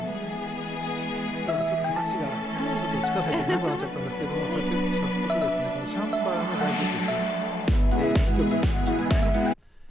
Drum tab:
HH |----------------|----------------|----------------|----------------|
SD |----------------|----------------|----------------|----------------|
BD |----------------|----------------|----------------|----------------|

HH |xxoxxxoxxxoxxxox|
SD |o---o---o---o---|
BD |o---o---o---o---|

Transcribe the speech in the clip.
んさあちょっと話がはい。ちょっと力入っちゃって長くなっちゃったんですけども、はい。先早速ですねこのシャンバラの代表曲、え2曲お届けしたいと思います、